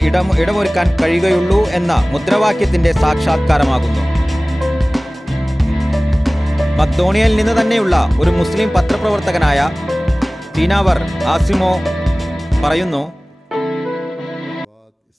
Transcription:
0.00 0.27 D2 loud
0.00 0.30 B2 medium
0.00 0.29 D3 medium
0.00 0.30 G3 medium
0.00 0.31 E4 medium
0.00 0.28 C5 medium
0.00 closed hi-hat medium
0.20 closed hi-hat soft
0.31 2.26 E2 loud
0.31 0.94 D3 loud
0.31 0.94 G3 medium
0.31 0.94 B3 medium
0.31 0.95 E4 loud
0.31 kick loud
0.31 closed hi-hat medium
0.53 closed hi-hat medium
0.65 1.27 D5 medium
0.65 closed hi-hat medium
0.85 kick medium
0.85 closed hi-hat medium
0.98 1.91 D3 loud
0.98 1.91 G3 loud
0.98 1.92 B3 loud
0.98 1.92 E4 loud
0.98 snare loud
0.98 clap medium
1.19 closed hi-hat medium
1.31 1.81 D5 medium
1.31 closed hi-hat medium
1.52 kick medium
1.52 closed hi-hat medium
1.65 closed hi-hat medium
1.84 closed hi-hat soft
1.95 2.89 D3 loud
1.95 2.89 G3 medium
1.95 2.90 B3 loud
1.95 2.90 E4 loud
1.95 kick loud
1.95 closed hi-hat medium
2.18 closed hi-hat soft
2.30 2.60 B4 medium
2.30 snare loud
2.30 clap medium
2.51 closed hi-hat medium
2.64 2.91 C2 medium
2.64 closed hi-hat medium
2.84 kick medium
2.84 closed hi-hat soft
2.95 4.90 D2 loud
2.95 3.57 D3 loud
2.95 3.58 F3 medium
2.95 3.58 C4 medium
2.95 3.58 E4 loud
2.95 3.26 A4 loud
2.95 kick loud
2.95 closed hi-hat medium
3.17 closed hi-hat medium
3.29 3.80 B4 medium
3.29 closed hi-hat medium
3.49 kick loud
3.49 closed hi-hat medium
3.61 5.16 D3 loud
3.61 5.17 F3 loud
3.61 5.17 C4 loud
3.61 5.17 E4 loud
3.61 snare loud
3.61 clap medium
3.82 closed hi-hat medium
3.94 closed hi-hat medium
4.15 kick medium
4.15 closed hi-hat medium
4.28 closed hi-hat medium
4.48 closed hi-hat soft
4.61 5.56 C5 medium
4.61 closed hi-hat medium
4.81 kick medium
4.81 closed hi-hat medium
4.95 snare loud
4.95 clap medium
5.14 closed hi-hat medium
5.27 5.54 C2 loud
5.27 5.56 D3 medium
5.27 5.57 F3 medium
5.27 5.58 C4 medium
5.27 5.59 E4 medium
5.27 closed hi-hat medium
5.48 closed hi-hat soft
5.58 7.54 D2 loud
5.58 6.21 D3 loud
5.58 6.21 F3 medium
5.58 6.21 C4 medium
5.58 6.22 E4 loud
5.58 kick loud
5.58 closed hi-hat medium
5.80 closed hi-hat medium
5.93 6.55 D5 medium
5.93 closed hi-hat medium
6.13 kick loud
6.13 closed hi-hat medium
6.24 7.18 D3 loud
6.24 7.18 F3 medium
6.24 7.18 C4 medium
6.24 7.19 E4 loud
6.24 snare loud
6.24 clap medium
6.46 closed hi-hat medium
6.58 7.09 D5 medium
6.58 closed hi-hat medium
6.79 kick medium
6.79 closed hi-hat medium
6.92 closed hi-hat medium
7.12 closed hi-hat soft
7.24 8.17 D3 loud
7.24 8.17 F3 loud
7.24 8.18 C4 loud
7.24 8.18 E4 loud
7.24 kick loud
7.24 closed hi-hat medium
7.45 snare soft
7.45 closed hi-hat medium
7.57 7.87 C5 medium
7.57 snare loud
7.57 clap medium
7.78 closed hi-hat medium
7.91 8.18 D2 medium
7.91 closed hi-hat medium
8.11 kick medium
8.11 closed hi-hat soft
8.23 10.17 E2 loud
8.23 8.85 D3 loud
8.23 8.85 G3 medium
8.23 8.86 B3 medium
8.23 8.86 E4 loud
8.23 8.54 A4 medium
8.23 kick loud
8.23 closed hi-hat medium
8.44 closed hi-hat medium
8.56 9.07 B4 medium
8.56 closed hi-hat medium
8.76 kick loud
8.76 closed hi-hat medium
8.88 10.44 B2 loud
8.88 10.43 D3 loud
8.88 10.44 G3 loud
8.88 10.45 E4 loud
8.88 snare loud
8.88 clap medium
9.10 closed hi-hat medium
9.22 closed hi-hat medium
9.43 kick medium
9.43 closed hi-hat medium
9.56 closed hi-hat loud
9.76 closed hi-hat medium
9.88 10.83 C5 medium
9.88 closed hi-hat medium
10.08 kick medium
10.08 closed hi-hat medium
10.22 snare loud
10.22 clap medium
10.42 closed hi-hat medium
10.53 10.82 D2 loud
10.53 10.85 B2 medium
10.53 10.84 D3 medium
10.53 10.85 G3 medium
10.53 10.86 E4 medium
10.53 closed hi-hat medium
10.75 closed hi-hat soft
10.86 12.81 E2 loud
10.86 11.48 D3 loud
10.86 11.49 G3 medium
10.86 11.49 B3 medium
10.86 11.50 E4 loud
10.86 kick loud
10.86 closed hi-hat medium
11.08 closed hi-hat medium
11.20 11.82 D5 medium
11.20 closed hi-hat medium
11.40 kick medium
11.40 closed hi-hat medium
11.53 12.46 D3 loud
11.53 12.46 G3 loud
11.53 12.46 B3 loud
11.53 12.47 E4 loud
11.53 snare loud
11.53 clap medium
11.73 closed hi-hat medium
11.85 12.36 D5 medium
11.85 closed hi-hat medium
12.06 kick medium
12.06 closed hi-hat medium
12.19 closed hi-hat medium
12.39 closed hi-hat soft
12.50 12.84 D3 medium
12.50 12.84 G3 medium
12.50 12.85 B3 medium
12.50 12.85 E4 loud
12.50 kick loud
12.50 closed hi-hat medium
12.73 snare soft
12.73 closed hi-hat medium
13.50 14.12 D3 loud
13.50 14.13 F3 medium
13.50 14.13 C4 medium
13.50 14.14 E4 loud
13.50 13.81 A4 loud
13.85 14.34 B4 medium
14.16 14.65 D3 loud
14.16 14.65 F3 medium
14.16 14.65 C4 medium
14.16 14.65 E4 loud

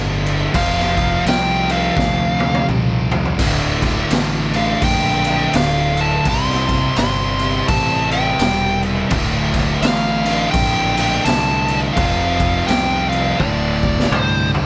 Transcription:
0.00 0.47 G1 medium
0.00 0.52 D2 loud
0.00 0.53 D2 medium
0.00 0.53 A2 loud
0.00 0.54 A2 medium
0.00 0.54 D3 loud
0.00 0.55 D3 loud
0.26 crash soft
0.53 1.18 F1 loud
0.53 1.66 F2 medium
0.53 1.66 C3 medium
0.53 1.67 F3 loud
0.53 1.23 F5 loud
0.53 kick loud
0.53 crash medium
0.79 snare soft
0.97 kick medium
0.97 crash medium
1.26 1.90 C2 loud
1.26 1.71 G5 loud
1.26 snare loud
1.26 crash medium
1.67 2.66 F2 medium
1.67 2.67 C3 medium
1.67 2.66 F3 medium
1.67 crash medium
1.72 2.66 F5 medium
1.97 2.61 D2 medium
1.97 kick loud
1.97 snare medium
2.40 high tom medium
2.54 high tom medium
2.67 3.40 C2 medium
2.67 3.37 F2 medium
2.67 3.39 C3 medium
2.67 3.39 F3 medium
2.67 mid tom medium
3.11 floor tom loud
3.25 floor tom medium
3.38 4.03 D1 loud
3.38 4.51 D2 medium
3.38 4.52 A2 loud
3.38 4.51 D3 loud
3.38 kick loud
3.38 splash medium
3.38 crash loud
3.82 kick medium
3.82 snare soft
3.82 crash medium
4.11 4.75 A1 medium
4.11 snare loud
4.11 crash medium
4.52 5.53 D2 medium
4.52 5.52 A2 medium
4.52 5.51 D3 medium
4.52 4.84 F5 medium
4.52 crash medium
4.82 5.46 A#1 medium
4.82 5.56 G5 medium
4.82 kick loud
4.82 crash medium
5.24 crash medium
5.53 6.18 D1 loud
5.53 6.24 D2 medium
5.53 6.24 A2 medium
5.53 6.25 D3 loud
5.53 5.99 F5 loud
5.53 snare loud
5.53 crash medium
5.97 6.28 A5 loud
5.97 crash medium
6.25 6.89 C2 loud
6.25 7.37 C3 medium
6.25 7.38 G3 medium
6.25 kick loud
6.25 crash medium
6.29 7.38 C4 loud
6.29 6.97 C6 loud
6.50 snare soft
6.69 kick medium
6.69 snare soft
6.69 crash medium
6.96 7.61 G1 medium
6.96 7.68 C6 loud
6.96 snare loud
6.96 crash medium
7.39 8.39 C3 medium
7.39 8.39 G3 medium
7.39 8.38 C4 loud
7.39 crash medium
7.68 8.32 A1 medium
7.68 8.08 A5 loud
7.68 kick loud
7.68 crash medium
8.11 8.79 G5 medium
8.11 crash medium
8.39 9.03 E1 medium
8.39 9.09 C3 medium
8.39 9.10 G3 medium
8.39 snare loud
8.39 crash medium
8.43 9.11 C4 loud
8.83 crash medium
9.11 9.75 D1 loud
9.11 10.23 D2 medium
9.11 10.24 A2 medium
9.11 10.24 D3 medium
9.11 kick loud
9.11 crash medium
9.54 kick medium
9.54 snare soft
9.54 crash medium
9.82 10.46 A1 loud
9.82 10.51 F5 medium
9.82 snare loud
9.82 crash medium
10.25 11.24 D2 medium
10.25 11.25 A2 medium
10.25 11.23 D3 medium
10.25 crash medium
10.51 11.18 A#1 loud
10.51 11.26 G5 loud
10.51 kick loud
10.51 crash medium
10.97 crash medium
11.25 11.89 C2 medium
11.25 11.95 D2 medium
11.25 11.96 A2 loud
11.25 11.97 D3 medium
11.25 11.78 A5 loud
11.25 snare loud
11.25 crash medium
11.68 crash medium
11.93 12.61 F1 loud
11.93 13.09 F2 medium
11.93 12.67 F5 loud
11.93 kick loud
11.93 crash medium
11.99 13.10 C3 loud
11.99 13.10 F3 loud
12.40 kick medium
12.40 crash medium
12.67 13.32 C2 medium
12.67 13.08 G5 loud
12.67 snare loud
12.67 crash medium
13.09 13.38 C3 medium
13.09 13.38 F3 loud
13.09 13.39 F5 medium
13.09 crash medium
13.14 13.37 F2 medium
13.38 14.04 D1 medium
13.38 14.51 D2 loud
13.38 14.52 A2 loud
13.38 14.50 D3 loud
13.38 14.15 D5 medium
13.38 kick loud
13.83 kick medium
14.00 snare medium
14.11 14.66 C2 loud
14.11 mid tom loud
14.15 14.50 C5 medium
14.51 14.66 D2 medium
14.51 14.66 A2 medium
14.51 14.66 D3 medium
14.51 floor tom loud

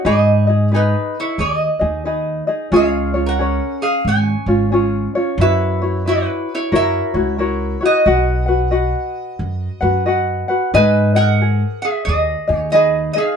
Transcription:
0.05 0.92 G#2 loud
0.05 0.47 D#4 medium
0.05 0.47 G#4 medium
0.05 0.68 G#4 medium
0.05 0.47 B4 medium
0.05 0.46 D#5 medium
0.05 0.75 D#5 medium
0.47 0.71 D#4 soft
0.47 0.72 G#4 soft
0.47 0.72 D#5 soft
0.72 1.81 D#4 medium
0.72 1.15 D#4 medium
0.72 1.81 G#4 medium
0.72 1.80 B4 medium
0.72 1.78 D#5 medium
0.76 1.20 B4 medium
1.20 1.39 E4 medium
1.20 1.41 C#5 medium
1.38 1.66 D#2 medium
1.38 2.68 G#4 medium
1.38 2.76 D#5 medium
1.79 2.40 D#2 medium
1.79 2.04 D#4 soft
1.79 2.05 G#4 soft
1.79 2.05 D#5 soft
2.05 2.47 D#4 medium
2.05 2.47 G#4 medium
2.05 2.47 B4 medium
2.05 2.46 D#5 medium
2.47 2.72 D#4 soft
2.47 2.71 G#4 medium
2.47 2.72 D#5 medium
2.72 3.58 C#2 loud
2.72 3.14 C#4 medium
2.72 3.14 F4 medium
2.72 3.14 G#4 medium
2.72 3.23 G#4 medium
2.72 3.13 C#5 medium
2.76 3.30 F5 medium
3.14 3.39 C#4 soft
3.14 3.38 F4 soft
3.14 3.39 C#5 medium
3.26 3.77 A#4 medium
3.26 3.83 F#5 medium
3.39 4.49 C#4 medium
3.39 4.47 G#4 medium
3.39 4.47 C#5 medium
3.82 4.04 G#4 medium
3.82 4.07 F5 medium
4.05 4.32 G#1 medium
4.05 4.69 C#5 medium
4.05 4.70 G#5 medium
4.46 5.06 G#1 medium
4.46 4.71 C#4 soft
4.46 4.72 F4 soft
4.46 4.71 C#5 soft
4.72 5.14 C#4 medium
4.72 5.15 F4 medium
4.72 5.14 G#4 medium
4.72 5.14 C#5 medium
5.15 5.40 C#4 soft
5.15 5.40 F4 soft
5.15 5.39 C#5 medium
5.38 6.25 F#2 loud
5.38 5.82 E4 medium
5.38 5.82 F#4 medium
5.38 5.81 B4 medium
5.38 6.03 B4 medium
5.38 6.09 E5 medium
5.42 5.80 C#5 medium
5.82 6.06 E4 soft
5.82 6.07 F#4 soft
5.82 6.05 C#5 medium
6.06 6.48 E4 medium
6.06 6.72 E4 medium
6.06 6.72 F#4 medium
6.06 6.71 B4 medium
6.06 6.53 B4 medium
6.06 6.72 C#5 medium
6.55 6.73 E4 medium
6.55 6.75 C#5 medium
6.72 6.99 F#2 medium
6.72 7.14 E4 medium
6.72 7.14 F#4 medium
6.72 7.13 A#4 medium
6.72 7.79 A#4 medium
6.72 7.13 C#5 medium
6.76 7.85 E5 loud
7.14 7.74 C#2 medium
7.14 7.38 E4 soft
7.14 7.38 F#4 soft
7.14 7.38 C#5 medium
7.38 7.81 E4 medium
7.38 7.81 F#4 medium
7.38 7.80 A#4 medium
7.38 7.79 C#5 medium
7.81 8.06 E4 soft
7.81 8.05 F#4 soft
7.81 8.06 C#5 medium
7.85 10.04 F#4 medium
7.85 10.04 D#5 medium
8.06 8.93 B1 loud
8.06 8.47 F#4 medium
8.06 8.47 B4 medium
8.06 8.48 D#5 medium
8.06 8.45 F#5 medium
8.46 8.70 F#4 soft
8.46 8.71 B4 soft
8.46 8.72 F#5 medium
8.71 9.81 F#4 medium
8.71 9.82 B4 medium
8.71 10.05 D#5 medium
8.71 9.79 F#5 medium
9.39 9.67 F#2 medium
9.81 10.41 F#2 medium
9.81 10.05 F#4 soft
9.81 10.06 B4 medium
9.81 10.06 F#5 medium
10.06 10.48 F#4 medium
10.06 10.48 B4 medium
10.06 10.48 D#5 medium
10.06 10.47 F#5 medium
10.48 10.73 F#4 soft
10.48 10.73 B4 medium
10.48 10.73 F#5 medium
10.74 11.60 G#2 loud
10.74 11.15 D#4 medium
10.74 11.14 G#4 medium
10.74 11.16 B4 medium
10.74 11.14 B4 medium
10.74 11.13 D#5 medium
10.74 11.16 G#5 loud
11.15 11.41 D#4 soft
11.15 11.40 G#4 soft
11.15 11.79 A#4 medium
11.15 11.40 D#5 medium
11.15 11.78 F#5 medium
11.41 12.49 G#4 medium
11.82 12.06 G#4 medium
11.82 12.04 E5 medium
12.05 12.34 D#2 medium
12.05 12.71 G#4 medium
12.05 12.58 D#5 medium
12.48 13.08 D#2 medium
12.48 12.72 D#4 soft
12.48 12.72 G#4 soft
12.48 12.73 D#5 medium
12.58 12.71 C#5 medium
12.72 13.16 D#4 medium
12.72 13.15 G#4 medium
12.72 13.14 G#4 medium
12.72 13.15 B4 medium
12.72 13.13 D#5 medium
13.13 13.37 D#4 soft
13.13 13.37 G#4 soft
13.13 13.37 D#5 medium
13.13 13.37 F5 medium
13.18 13.37 G#4 medium

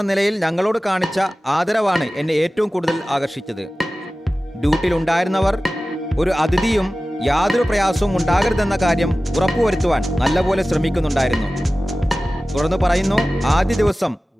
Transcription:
0.57 13.90 D#4 medium
0.78 13.90 A#4 medium
0.78 13.90 F5 medium
1.04 cross-stick medium
1.73 13.90 F#5 medium
1.96 cross-stick medium
2.88 cross-stick medium
3.80 cross-stick loud
4.27 kick loud
4.64 kick loud
4.73 cross-stick loud
4.87 kick medium
5.42 kick loud
5.65 cross-stick loud
6.11 kick loud
6.49 kick loud
6.58 cross-stick medium
6.72 kick medium
7.27 kick medium
7.50 cross-stick loud
7.64 kick loud
7.96 8.78 D#1 loud
7.96 kick loud
7.96 shaker medium
8.19 shaker medium
8.33 kick loud
8.42 cross-stick loud
8.42 shaker medium
8.56 kick medium
8.79 10.19 F#1 medium
8.79 shaker soft
8.88 shaker medium
9.11 kick medium
9.25 shaker medium
9.34 shaker medium
9.48 cross-stick medium
9.71 shaker soft
9.80 kick loud
9.80 shaker medium
10.03 shaker medium
10.18 10.62 D#1 medium
10.18 kick loud
10.26 cross-stick loud
10.26 shaker medium
10.41 kick medium
10.64 12.04 F#1 medium
10.64 shaker soft
10.73 shaker medium
10.96 kick medium
11.10 shaker medium
11.19 shaker medium
11.33 kick loud
11.33 cross-stick loud
11.56 shaker soft
11.65 kick loud
11.65 shaker medium
11.88 shaker medium
12.03 12.47 D#1 medium
12.03 kick loud
12.11 cross-stick loud
12.11 shaker medium
12.26 kick medium
12.49 13.89 F#1 medium
12.49 shaker soft
12.57 shaker medium
12.80 kick loud
12.95 shaker medium
13.04 shaker medium
13.18 cross-stick loud
13.41 shaker soft
13.50 kick loud
13.50 shaker medium
13.73 shaker medium
13.87 13.90 D#1 medium
13.87 kick loud

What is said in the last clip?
നിലയിൽ ഞങ്ങളോട് കാണിച്ച ആദരവാണ് എന്നെ ഏറ്റവും കൂടുതൽ ആകർഷിച്ചത്. ഡ്യൂട്ടിയിലുണ്ടായിരുന്നവർ ഒരു അതിഥിയും യാതൊരു പ്രയാസവും ഉണ്ടാകരുതെന്ന കാര്യം ഉറപ്പുവരുത്തുവാൻ നല്ലപോലെ ശ്രമിക്കുന്നുണ്ടായിരുന്നു. തുടർന്ന് പറയുന്നു ആദ്യ ദിവസം